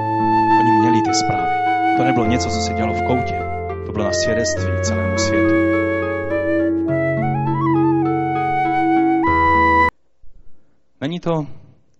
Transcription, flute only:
0.00 1.07 A5 loud
1.06 2.23 F#5 loud
2.21 3.72 F5 medium
3.96 4.58 D#5 medium
4.56 6.32 C#5 loud
6.31 6.67 D5 medium
6.87 7.24 E5 loud
7.22 7.36 F#5 medium
7.35 7.47 G#5 medium
7.46 7.56 A5 medium
7.54 7.63 B5 medium
7.61 7.68 C#6 medium
7.66 7.76 B5 medium
7.74 7.85 G#5 medium
7.83 7.93 A5 medium
7.92 8.04 G#5 medium
8.02 9.25 F#5 loud
9.23 9.89 B5 loud

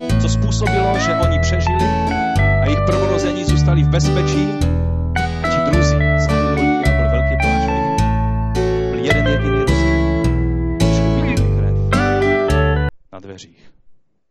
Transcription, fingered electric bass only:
0.10 1.04 A1 medium
1.22 2.16 E1 medium
2.35 3.29 G1 medium
3.48 4.42 D2 medium
4.61 5.54 E1 medium
5.73 6.67 D2 medium
6.85 7.79 C#2 medium
7.98 8.92 A1 medium
9.11 9.58 A1 medium
9.68 10.15 C#2 medium
10.24 10.72 B1 medium
10.81 11.28 A1 medium
11.37 12.31 G1 medium
12.50 12.89 D2 medium

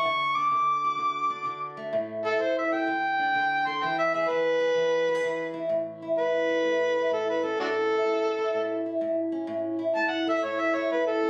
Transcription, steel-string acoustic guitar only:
0.05 0.50 D3 medium
0.37 1.29 D4 medium
0.51 0.97 D3 medium
0.84 1.94 F#4 medium
0.98 1.44 D3 medium
1.30 1.92 D4 medium
1.46 1.92 D3 medium
1.77 3.82 A3 medium
1.93 2.39 A2 medium
2.25 2.86 E4 medium
2.40 2.86 A2 medium
2.72 2.86 A4 medium
2.87 3.34 D3 medium
3.19 3.81 D4 medium
3.35 3.80 D3 medium
3.67 3.81 A4 medium
3.83 4.28 E3 medium
4.14 4.59 G#4 medium
4.30 4.74 E3 medium
4.60 5.08 G#4 medium
4.75 5.21 E3 medium
5.08 5.15 F#4 medium
5.15 5.71 G#4 medium
5.22 7.59 E3 medium
5.54 5.69 E4 medium
5.69 6.18 A2 medium
6.02 6.96 E4 medium
6.18 6.64 A2 medium
6.49 9.99 A4 medium
6.65 7.10 A2 medium
6.97 7.91 E4 soft
7.11 7.57 A2 medium
7.43 9.32 C#4 medium
7.58 8.05 A2 medium
7.92 8.38 E4 medium
8.05 8.53 A2 medium
8.38 8.85 E4 medium
8.54 9.01 A2 medium
8.86 9.78 E4 medium
9.01 9.47 A2 medium
9.32 11.23 C#4 medium
9.47 9.95 A2 medium
9.79 10.76 E4 medium
9.95 10.43 A2 medium
10.27 11.30 A4 medium
10.44 10.89 A2 medium
10.76 11.30 E4 medium
10.90 11.30 A2 medium
11.23 11.30 C#4 medium

